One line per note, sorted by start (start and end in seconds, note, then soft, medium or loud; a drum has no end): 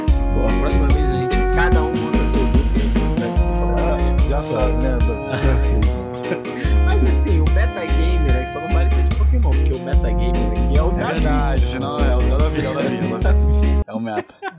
0.00 0.12 D#4 medium
0.08 0.67 F#1 loud
0.08 0.93 C#4 loud
0.08 1.29 F4 loud
0.08 kick loud
0.08 closed hi-hat medium
0.30 0.39 F#2 medium
0.30 0.39 C#3 medium
0.48 0.59 F#3 medium
0.48 0.59 A#3 medium
0.48 0.59 C#4 medium
0.48 0.60 F#4 medium
0.48 0.60 A#4 medium
0.48 closed hi-hat medium
0.70 0.89 A#1 medium
0.70 0.80 F#2 medium
0.70 0.80 C#3 medium
0.70 0.78 C#4 soft
0.70 0.78 F#4 medium
0.70 0.78 A#4 medium
0.70 closed hi-hat medium
0.70 cowbell medium
0.90 1.10 G#1 medium
0.90 2.55 F#4 loud
0.90 kick loud
0.90 cross-stick loud
0.90 closed hi-hat loud
1.12 1.21 F#2 medium
1.12 1.21 C#3 medium
1.30 1.69 F#1 medium
1.30 1.41 F#3 medium
1.30 1.41 A#3 medium
1.30 1.42 C#4 medium
1.30 1.41 C#4 medium
1.30 1.42 F#4 medium
1.30 1.42 A#4 loud
1.30 closed hi-hat medium
1.30 cowbell medium
1.52 1.62 F#2 medium
1.52 1.62 C#3 medium
1.52 closed hi-hat soft
1.72 2.93 D#4 medium
1.72 kick loud
1.72 snare medium
1.94 2.03 G#2 medium
1.94 2.03 D#3 medium
1.94 snare medium
2.13 2.51 G#1 loud
2.13 2.23 G#3 medium
2.13 2.23 B3 medium
2.13 2.24 D#4 medium
2.13 2.23 D#4 medium
2.13 2.24 G#4 medium
2.13 2.25 B4 loud
2.13 snare medium
2.34 2.44 G#2 medium
2.34 2.44 D#3 medium
2.34 2.43 D#4 medium
2.34 2.42 G#4 medium
2.34 2.42 B4 medium
2.34 snare medium
2.34 cowbell medium
2.54 3.13 G#1 loud
2.54 kick loud
2.54 snare medium
2.75 2.84 G#2 medium
2.75 2.85 D#3 medium
2.75 snare medium
2.75 cowbell medium
2.95 3.20 D#3 loud
2.95 3.05 G#3 medium
2.95 3.05 B3 medium
2.95 3.06 D#4 medium
2.95 3.05 D#4 medium
2.95 3.06 G#4 medium
2.95 3.07 B4 medium
2.95 snare loud
3.17 3.26 G#2 medium
3.17 3.26 D#3 medium
3.17 3.37 F3 loud
3.17 snare loud
3.36 3.95 G#1 loud
3.36 4.15 F3 loud
3.36 3.69 D#4 loud
3.36 kick loud
3.36 closed hi-hat medium
3.77 4.20 C#4 medium
3.77 3.88 D#4 medium
3.77 3.89 G#4 medium
3.77 3.89 B4 medium
3.77 closed hi-hat medium
3.98 4.17 A#1 medium
3.98 4.07 D#4 soft
3.98 4.07 G#4 medium
3.98 4.06 B4 medium
3.98 closed hi-hat medium
4.18 4.38 G#1 medium
4.18 4.97 D#3 medium
4.18 4.97 D#4 medium
4.18 kick loud
4.18 cross-stick medium
4.18 closed hi-hat loud
4.59 4.97 G#1 medium
4.59 4.70 D#4 medium
4.59 4.70 G#4 medium
4.59 4.71 B4 loud
4.59 closed hi-hat medium
4.81 closed hi-hat soft
5.00 5.85 C#3 medium
5.00 5.78 D#4 loud
5.00 kick loud
5.00 closed hi-hat medium
5.42 5.80 B1 medium
5.42 5.53 D#4 medium
5.42 5.53 G#4 medium
5.42 5.53 B4 medium
5.42 closed hi-hat medium
5.62 5.72 D#4 soft
5.62 5.71 G#4 medium
5.62 5.71 B4 medium
5.62 closed hi-hat soft
5.82 6.45 B2 medium
5.82 kick loud
5.82 cross-stick loud
5.82 closed hi-hat medium
6.23 6.35 D#4 medium
6.23 6.35 G#4 medium
6.23 6.35 B4 medium
6.23 closed hi-hat medium
6.45 6.68 B2 medium
6.45 6.53 D#4 soft
6.45 6.53 G#4 medium
6.45 6.53 B4 medium
6.45 cross-stick medium
6.45 closed hi-hat soft
6.64 7.23 C#2 loud
6.64 7.21 G#2 medium
6.64 7.08 F4 loud
6.64 kick loud
6.64 closed hi-hat medium
7.05 7.16 C#4 medium
7.05 7.39 D#4 medium
7.05 7.17 F4 medium
7.05 7.17 G#4 medium
7.05 closed hi-hat medium
7.27 7.46 D#2 medium
7.27 7.36 C#4 soft
7.27 7.35 F4 medium
7.27 7.35 G#4 medium
7.27 closed hi-hat medium
7.46 7.66 C#2 medium
7.46 8.67 G#2 medium
7.46 8.25 F4 loud
7.46 kick loud
7.46 cross-stick loud
7.46 closed hi-hat medium
7.88 8.26 B1 medium
7.88 7.99 C#4 medium
7.88 7.99 F4 medium
7.88 7.99 G#4 medium
7.88 closed hi-hat medium
8.09 closed hi-hat soft
8.28 9.07 F4 loud
8.28 kick loud
8.28 closed hi-hat medium
8.70 9.08 C#2 medium
8.70 8.81 C#4 medium
8.70 8.81 F4 medium
8.70 8.81 G#4 medium
8.70 closed hi-hat medium
8.91 9.00 C#4 soft
8.91 8.99 F4 medium
8.91 8.99 G#4 medium
8.91 cross-stick medium
8.91 closed hi-hat soft
9.11 9.70 C#2 medium
9.11 kick loud
9.11 cross-stick loud
9.11 closed hi-hat medium
9.52 9.77 D#3 medium
9.52 9.63 C#4 medium
9.52 9.63 F4 medium
9.52 9.63 G#4 medium
9.52 closed hi-hat medium
9.73 10.76 F3 medium
9.73 closed hi-hat soft
9.93 10.52 G#1 loud
9.93 kick loud
9.93 closed hi-hat medium
10.15 10.24 G#2 soft
10.15 10.24 D#3 medium
10.34 10.44 G#3 medium
10.34 10.45 B3 medium
10.34 10.44 B3 medium
10.34 10.45 D#4 medium
10.34 10.44 D#4 medium
10.34 10.46 G#4 medium
10.34 closed hi-hat medium
10.55 10.74 A#1 medium
10.55 10.65 G#2 medium
10.55 10.65 D#3 medium
10.55 10.64 B3 soft
10.55 10.64 D#4 medium
10.55 10.63 G#4 medium
10.55 closed hi-hat medium
10.75 10.95 G#1 medium
10.75 11.20 F3 medium
10.75 kick loud
10.75 cross-stick loud
10.75 closed hi-hat loud
10.96 11.06 G#2 medium
10.96 11.06 D#3 medium
11.16 11.54 G#1 medium
11.16 11.61 D#3 loud
11.16 11.26 G#3 medium
11.16 11.26 B3 medium
11.16 11.27 B3 medium
11.16 11.26 D#4 medium
11.16 11.27 D#4 medium
11.16 11.28 G#4 medium
11.16 closed hi-hat medium
11.38 11.47 G#2 medium
11.38 11.47 D#3 medium
11.38 closed hi-hat soft
11.57 12.43 B2 medium
11.57 kick loud
11.57 closed hi-hat medium
11.79 11.88 G#2 medium
11.79 11.88 D#3 medium
11.98 12.37 B1 medium
11.98 12.08 G#3 medium
11.98 12.08 B3 medium
11.98 12.09 B3 medium
11.98 12.08 D#4 medium
11.98 12.10 D#4 medium
11.98 12.10 G#4 medium
11.98 closed hi-hat medium
12.19 12.29 G#2 medium
12.19 12.29 D#3 medium
12.19 12.28 B3 soft
12.19 12.28 D#4 medium
12.19 12.28 G#4 medium
12.19 cross-stick medium
12.19 closed hi-hat soft
12.40 12.83 D#3 medium
12.40 kick loud
12.40 cross-stick loud
12.40 closed hi-hat medium
12.61 12.70 G#2 medium
12.61 12.70 D#3 medium
12.80 13.22 F#3 loud
12.80 12.90 G#3 medium
12.80 12.90 B3 medium
12.80 12.91 B3 medium
12.80 12.90 D#4 medium
12.80 12.92 D#4 medium
12.80 12.92 G#4 medium
12.80 closed hi-hat medium
13.01 13.11 G#2 medium
13.01 13.11 D#3 medium
13.01 13.10 B3 soft
13.01 13.10 D#4 soft
13.01 13.10 G#4 medium
13.01 closed hi-hat soft
13.21 13.80 C#2 loud
13.21 13.82 G#3 loud
13.21 kick medium
13.21 closed hi-hat medium
13.43 13.52 C#3 medium
13.62 13.72 G#3 medium
13.62 13.72 C#4 medium
13.62 13.73 C#4 medium
13.62 13.73 F4 medium
13.62 13.74 F4 medium
13.62 13.74 G#4 loud
13.62 closed hi-hat medium